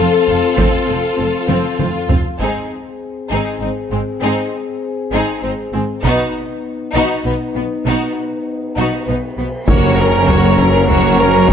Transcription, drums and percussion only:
0.58 taiko
1.49 taiko high
1.79 taiko low-mid
2.09 taiko low
2.39 taiko
6.03 taiko
9.68 taiko, tam-tam
10.27 taiko low
10.58 taiko
10.88 taiko low
11.49 taiko

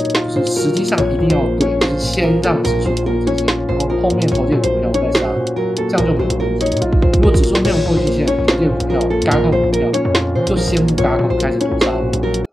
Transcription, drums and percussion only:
0.05 closed hi-hat
0.10 closed hi-hat
0.15 snare, closed hi-hat
0.47 closed hi-hat
0.77 closed hi-hat
0.88 closed hi-hat
0.98 closed hi-hat
1.30 closed hi-hat
1.61 closed hi-hat
1.81 snare, closed hi-hat
2.13 closed hi-hat
2.43 closed hi-hat
2.65 closed hi-hat
2.97 closed hi-hat
3.27 closed hi-hat
3.38 closed hi-hat
3.48 snare, closed hi-hat
3.80 closed hi-hat
4.10 closed hi-hat
4.22 closed hi-hat
4.28 closed hi-hat
4.35 closed hi-hat
4.64 closed hi-hat
4.94 closed hi-hat
5.15 snare, closed hi-hat
5.47 closed hi-hat
5.77 closed hi-hat
5.98 closed hi-hat
6.30 closed hi-hat
6.61 closed hi-hat
6.66 closed hi-hat
6.72 closed hi-hat
6.77 closed hi-hat
6.82 closed hi-hat
6.93 kick
7.02 kick
7.13 kick, closed hi-hat
7.23 kick
7.34 kick
7.44 closed hi-hat
7.55 snare, closed hi-hat
7.65 closed hi-hat, crash
8.07 closed hi-hat
8.28 closed hi-hat
8.48 snare, closed hi-hat
8.80 closed hi-hat
9.01 closed hi-hat
9.22 closed hi-hat
9.32 closed hi-hat
9.74 closed hi-hat
9.94 closed hi-hat
10.15 snare, closed hi-hat
10.47 closed hi-hat
10.77 closed hi-hat
10.88 closed hi-hat
10.98 closed hi-hat
11.40 closed hi-hat
11.61 closed hi-hat
11.81 snare, closed hi-hat
12.13 closed hi-hat
12.34 closed hi-hat

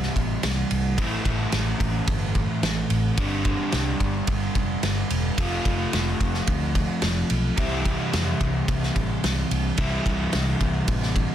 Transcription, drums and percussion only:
0.03 snare
0.16 kick, ride
0.43 snare, ride
0.71 ride
0.98 kick, ride
1.25 kick, ride
1.52 snare, ride
1.80 kick, ride
2.07 kick, ride
2.35 kick, ride
2.63 snare, ride
2.90 ride
3.17 kick, ride
3.45 kick, ride
3.72 snare, ride
4.00 kick, ride
4.27 kick, ride
4.55 kick, ride
4.83 snare, ride
5.10 ride
5.38 kick, ride
5.65 kick, ride
5.93 snare, ride
6.20 kick, ride
6.34 snare
6.47 kick, ride
6.75 kick, ride
7.02 snare, ride
7.30 ride
7.57 kick, ride
7.85 kick, ride
8.13 snare, ride
8.41 kick, ride
8.68 kick, ride
8.83 snare
8.96 kick, ride
9.24 snare, ride
9.51 ride
9.77 kick, ride
10.06 kick, ride
10.33 snare, ride
10.60 kick, ride
10.88 kick, ride
11.02 snare
11.16 kick, ride

